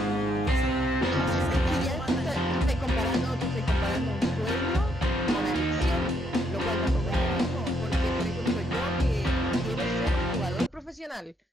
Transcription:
Already playing: picked electric bass G#1, overdriven electric guitar G#2 G#3, transistor combo organ C5 F5 A5
0.47 picked electric bass C2, overdriven electric guitar C3 C4, kick, open hi-hat
1.01 picked electric bass F1, overdriven electric guitar F2 F3, snare
1.14 high tom
1.27 mid tom
1.42 floor tom
1.50 transistor combo organ C5 F5
1.54 picked electric bass F1, overdriven electric guitar F2 C3 F3, transistor combo organ A5, kick, ride
1.81 picked electric bass F1, overdriven electric guitar F2 C3, ride
2.07 picked electric bass F1, overdriven electric guitar F2 C3, snare, ride
2.33 picked electric bass F1, overdriven electric guitar F2 C3, ride
2.38 overdriven electric guitar F3
2.61 picked electric bass F1, overdriven electric guitar F2 C3, kick, ride
2.88 picked electric bass F1, overdriven electric guitar F2 C3 F3, kick, ride
3.14 picked electric bass F1, overdriven electric guitar F2 C3, snare, ride
3.41 picked electric bass F1, overdriven electric guitar F2 C3, ride
3.67 picked electric bass F1, overdriven electric guitar F2 C3 F3, kick, ride
3.94 picked electric bass F1, overdriven electric guitar F2 C3, ride
4.21 picked electric bass F1, overdriven electric guitar F2 C3, snare, ride
4.47 picked electric bass F1, overdriven electric guitar F2 C3 F3, ride
4.75 picked electric bass F1, overdriven electric guitar F2 C3, kick, ride
5.01 picked electric bass G1, overdriven electric guitar F2 C3 F3, kick, ride
5.27 picked electric bass G#1, overdriven electric guitar G#2 D#3 G#3, snare, ride
5.54 picked electric bass D#2, overdriven electric guitar D#3 A#3 D#4, ride
5.79 picked electric bass F1, overdriven electric guitar F2 C3 F3, transistor combo organ F4 A4 C5, kick, ride
6.06 picked electric bass F1, overdriven electric guitar F2 C3, ride
6.33 picked electric bass F1, overdriven electric guitar F2 C3, snare, ride
6.59 picked electric bass F1, overdriven electric guitar F2 C3 F3, ride
6.86 picked electric bass F1, overdriven electric guitar F2 C3, kick, ride
7.13 picked electric bass F1, overdriven electric guitar F2 C3 F3, kick, ride
7.39 picked electric bass F1, overdriven electric guitar F2 C3, snare, ride
7.67 picked electric bass F1, overdriven electric guitar F2 C3, ride
7.92 picked electric bass F1, overdriven electric guitar F2 C3 F3, kick, ride
8.19 picked electric bass F1, overdriven electric guitar F2 C3, ride
8.46 picked electric bass F1, overdriven electric guitar F2 C3, snare, ride
8.71 picked electric bass F1, overdriven electric guitar F2 C3 F3, ride
8.99 picked electric bass F1, overdriven electric guitar F2 C3, kick, ride
9.25 picked electric bass F1, overdriven electric guitar F2 C3 F3, kick, ride
9.51 picked electric bass A1, overdriven electric guitar F2 C3, snare, ride
9.78 picked electric bass A#1, overdriven electric guitar A#2 F3 A#3, ride
10.04 picked electric bass F1, overdriven electric guitar F2 C3 F3, transistor combo organ F4 A4 C5, kick, ride
10.33 picked electric bass F1, overdriven electric guitar F2 C3, ride
10.59 picked electric bass F1, overdriven electric guitar F2 C3, snare, ride

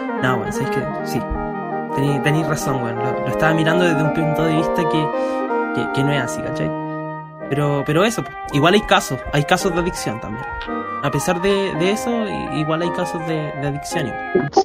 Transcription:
Already playing: french horn C4, bassoon C5, oboe C5, flute C5
0.09 clarinet A#3, french horn A#3, bassoon A#4, oboe A#4, flute A#4
0.17 clarinet G#3, french horn G#3, bassoon G#4, oboe G#4, flute G#4
0.27 clarinet G3, french horn G3, bassoon G4, oboe G4, flute G4
0.45 clarinet G#3, french horn G#3, bassoon G#4, oboe G#4, flute G#4
0.54 clarinet A#3, french horn A#3, bassoon A#4, oboe A#4, flute A#4
0.62 clarinet G#3, french horn G#3, oboe G#4, bassoon G#4, flute G#4
0.80 french horn D#3, clarinet G3, bassoon D#4, oboe D#5, flute A#5
0.90 bassoon F4
0.99 clarinet A#3, bassoon G4, oboe A#4, flute G5
1.17 french horn D#3, clarinet G3, bassoon D#4, oboe D#5, flute A#5
1.35 clarinet A#3, bassoon G#4, oboe A#4, flute G5
1.53 french horn D#3, clarinet G3, bassoon G4, oboe D#5, flute A#5
1.62 bassoon F4
1.71 clarinet A#3, bassoon G4, oboe A#4, flute G5
1.89 french horn G3, clarinet D#4, bassoon A#4, oboe D#5, flute A#5
2.07 clarinet A#3, bassoon G#4, oboe A#4, flute G5
2.24 french horn G3, clarinet D#4, bassoon G4, oboe D#5, flute A#5
2.34 bassoon F4
2.41 clarinet A#3, bassoon D#4, oboe A#4, flute G5
2.60 french horn G3, clarinet D#4, bassoon G4, oboe D#5, flute A#5
2.69 bassoon G#4
2.78 clarinet A#3, bassoon G4, oboe A#4, flute G5
2.95 french horn G#3, clarinet F4, bassoon G#4, oboe C5, flute F5
3.14 bassoon C5
3.31 clarinet D#4, oboe D#5, flute G#5
3.49 bassoon D4
3.67 clarinet C4, bassoon D#4, oboe F5, flute G#5
3.95 bassoon D#4
4.04 french horn A#3, bassoon D4, clarinet D4, oboe F5, flute G5
4.22 bassoon D4
4.40 clarinet G4, oboe D5, flute F5
4.58 bassoon C5, flute A#5
4.76 clarinet F4, bassoon A#4, oboe D5
4.94 oboe D#5
5.12 french horn C4, clarinet D#4, bassoon C5, flute G5
5.41 bassoon G4
5.48 french horn A#3, clarinet D#4, bassoon A#4, oboe F5, flute G5
5.77 bassoon G#4
5.87 french horn A#3, clarinet D4, bassoon G4, flute A#5
6.15 bassoon F4
6.25 french horn D#3, bassoon D#4, clarinet D#4, oboe D#5, flute A#5
7.40 bassoon C2, french horn G3, clarinet D#4, oboe G4, flute D#5
7.51 flute F5
7.60 flute G5
7.77 flute D#5
7.96 flute G#5
8.14 flute G5
8.24 flute F5
8.33 flute G5
8.50 bassoon D#2, french horn G3, clarinet D#4, oboe G4, flute C6
8.69 flute G#5
8.88 flute G5
8.97 flute F5
9.06 flute D#5
9.23 oboe C5, flute F5
9.35 flute G5
9.42 flute F5
9.60 bassoon D#2, french horn G3, clarinet D#4, oboe A#4, flute G5
9.70 flute G#5
9.79 flute A#5
9.96 oboe C5, flute G5
10.14 flute C6
10.31 oboe A#4, flute A#5
10.41 flute G#5
10.49 flute A#5
10.67 bassoon G2, french horn A#3, clarinet D#4, oboe G4, flute D#6
10.85 flute D6
11.02 oboe D#5, flute C6
11.13 flute A#5
11.21 flute G#5
11.39 oboe D5, flute A#5
11.49 flute C6
11.56 flute A#5
11.74 bassoon C3, french horn C4, clarinet D#4, oboe C5, flute D#5
11.84 flute F5
11.92 flute G5
12.11 oboe C5, flute D#5
12.29 flute G#5
12.47 oboe D#5, flute G5
12.56 flute F5
12.65 flute G5
12.82 bassoon F2, french horn C4, clarinet F4, oboe D5, flute A#5
13.02 flute G#5
13.19 oboe C5, flute G5
13.28 flute F5
13.37 flute D#5
13.55 flute F5
13.64 flute G5
13.73 flute F5
13.90 bassoon G#2, french horn C4, clarinet F4, oboe G#4, flute G#5
14.09 flute G5
14.27 flute F5

